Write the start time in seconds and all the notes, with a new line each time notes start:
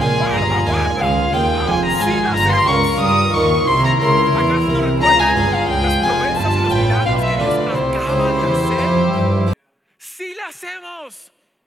Already playing: F4 G#4
0.00 A#1 A#2 G#3 F4 G#4 G#5
0.33 G1 G2 A#5
0.66 D#2 G#3 F4 G#4 G#5
0.99 C#2 F4 G#4 F5
1.32 D#2 G#3 F4 G#4 G5
1.66 F1 F2 F4 G#4 G#5
1.84 A#5
2.00 G#1 G#2 G#3 F4 G#4 G#5
2.33 G1 G2 F4 A#4 A#5
2.50 C6
2.66 C#2 C#3 F4 A#4 C#6
3.00 G2 G3 D#6
3.33 D#2 D#3 F4 A#4 C#6
3.67 C2 C3 E4 A#4 C6
3.85 A#5
4.00 C#2 C#3 E4 A#4 C6
4.34 E2 E3
4.68 C2 C3 E4 A#4
5.02 C#2 C#3 F4 G#4 A#5
5.19 G#5
5.36 G1 G2 F4 G#4
5.53 F5
5.69 C#2 G5
6.03 F1 F2 F4 G#4 G#5
6.36 G1 G2 F4 B4 A5
6.70 A1 A2 F4 B4 G5
7.04 B1 B2 F4 B4 F5
7.22 E5
7.39 D2 D3 F4 B4 D5
7.73 C2 C3 E4 G4 C5
8.08 C#2 C#3 E4 C5
8.43 E2 E3
8.78 F2 F3 E4 C5
9.12 G2 G3
9.47 F2 F3 E4 C5